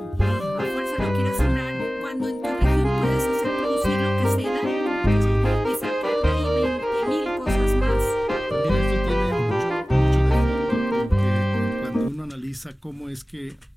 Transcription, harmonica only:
0.21 0.30 F4 medium
0.21 0.29 G#4 medium
0.21 0.39 C5 loud
0.40 0.58 D5 medium
0.59 0.66 F4 medium
0.59 0.67 G#4 medium
0.59 0.96 C5 medium
1.00 1.08 D#4 medium
1.00 1.08 G#4 medium
1.00 1.37 B4 medium
1.39 1.46 F4 soft
1.39 1.46 G#4 soft
1.39 2.17 C5 medium
2.44 2.50 A#3 soft
2.44 2.52 D4 soft
2.44 2.62 F4 medium
2.65 2.72 C4 medium
2.65 2.72 D#4 medium
2.65 2.83 G4 medium
2.84 3.06 G#4 medium
3.05 3.44 A#4 medium
3.44 3.66 C5 medium
3.64 3.84 D5 loud
3.84 4.21 C5 medium
4.25 4.34 A#4 medium
4.45 4.63 G#4 medium
4.66 4.89 G4 medium
4.87 5.05 F4 medium
5.07 5.15 C4 medium
5.07 5.15 D#4 medium
5.07 5.42 G4 medium
5.45 5.52 C4 medium
5.45 5.52 F4 medium
5.45 5.63 G#4 medium
5.65 5.73 A#4 loud
5.83 5.89 F4 medium
5.83 5.90 G#4 medium
5.83 6.02 C5 medium
6.03 6.10 G4 medium
6.03 6.12 B4 medium
6.03 6.22 D5 loud
6.24 6.30 A#4 medium
6.24 6.31 C5 medium
6.24 6.43 D#5 loud
6.44 6.65 D5 medium
6.63 6.78 C5 medium
6.78 6.85 C5 medium
6.84 7.05 A#4 medium
7.04 7.25 G#4 medium
7.26 7.35 F4 medium
7.47 7.56 C4 medium
7.47 7.55 D#4 medium
7.47 7.79 G4 medium
7.81 7.91 C5 medium
7.89 8.28 A#4 medium
8.29 8.36 F4 medium
8.29 8.35 G#4 medium
8.29 8.48 C5 medium
8.51 8.69 D5 medium
8.69 9.07 C5 medium
9.10 9.29 B4 medium
9.32 9.49 G#4 medium
9.51 9.70 G4 medium
9.70 9.79 F4 medium
9.91 10.28 G4 loud
10.30 10.39 D#4 medium
10.30 10.37 G4 medium
10.30 10.72 A#4 medium
10.70 10.91 C5 medium
10.92 11.01 A#4 medium
11.12 11.90 C5 medium

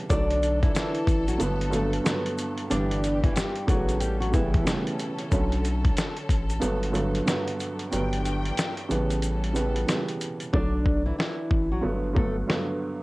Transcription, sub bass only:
0.10 0.69 B1 loud
1.07 1.37 A1 medium
1.41 1.99 G1 loud
2.71 3.30 G1 loud
3.68 4.62 A1 loud
5.32 5.91 B1 loud
6.29 6.59 A1 loud
6.63 7.21 G1 loud
7.93 8.52 G1 loud
8.91 9.84 A1 loud
10.54 11.12 B1 loud
11.51 11.80 A1 medium
11.84 12.43 G1 loud

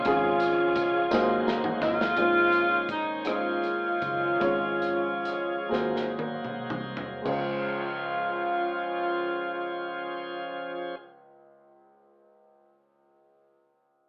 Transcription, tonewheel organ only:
0.00 1.06 C#4 medium
0.05 1.10 F3 medium
0.05 1.10 G#3 medium
0.05 2.15 G#4 medium
1.11 2.16 F#3 medium
1.11 2.16 A#3 medium
1.11 2.16 C5 medium
2.18 4.39 D#3 medium
2.18 4.39 C#4 soft
2.18 7.22 G#4 medium
2.18 4.39 C5 medium
4.40 5.69 F3 medium
4.40 5.69 G#3 medium
4.40 5.69 C#4 medium
5.71 7.24 F#3 medium
5.71 7.24 A#3 soft
5.71 7.24 C5 soft
7.26 10.95 F3 soft
7.26 10.96 C#4 medium
7.26 10.95 G#4 medium
7.26 10.95 C5 soft

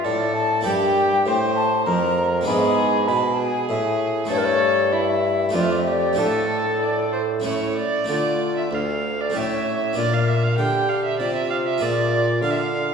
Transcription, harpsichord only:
0.00 0.60 D4 medium
0.00 0.61 A4 medium
0.05 0.62 A2 medium
0.61 1.22 A#3 medium
0.61 2.42 E4 medium
0.61 2.42 G4 medium
0.65 1.22 G2 medium
1.26 1.82 A2 medium
1.86 2.43 F2 medium
2.41 3.63 G#3 medium
2.41 3.64 B3 medium
2.41 3.64 D4 medium
2.46 3.04 G#2 medium
2.46 4.25 E4 medium
3.09 3.66 B2 medium
3.69 4.26 A2 medium
4.25 5.48 A3 medium
4.25 5.48 E4 medium
4.29 5.50 G2 medium
5.49 6.12 A3 soft
5.49 6.13 D4 soft
5.49 6.15 F4 soft
5.53 6.14 F2 medium
6.13 7.39 A3 medium
6.13 7.40 D4 medium
6.13 7.41 F4 medium
6.17 7.41 A2 medium
7.40 8.03 A3 soft
7.40 8.06 C#4 soft
7.40 8.07 E4 soft
7.44 7.74 A2 medium
8.04 9.28 A3 soft
8.04 9.29 D4 soft
8.04 9.30 F4 soft
8.09 8.68 D3 soft
8.71 9.30 D2 soft
9.30 9.92 A3 soft
9.30 9.93 C#4 soft
9.30 9.94 G4 soft
9.34 9.92 A2 soft
9.93 10.54 A#2 soft
9.93 11.75 D4 soft
9.93 11.76 F4 soft
10.58 11.16 D3 soft
11.20 11.77 C3 soft
11.78 12.39 A#2 medium
11.78 12.93 F4 soft
11.78 12.93 G#4 soft
12.43 12.93 D3 soft

